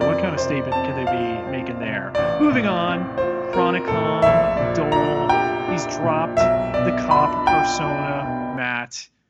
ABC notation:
X:1
M:12/8
L:1/8
Q:3/8=56
K:F
V:1 name="Upright piano"
d c a f3 d3 c B A | e d b g3 e d =b g3 |]
V:2 name="Upright piano" clef=bass
F,, C, C F C C, A,,, A,, C F C A,, | B,,, B,, D G D B,, =B,,, =B,, D F D B,, |]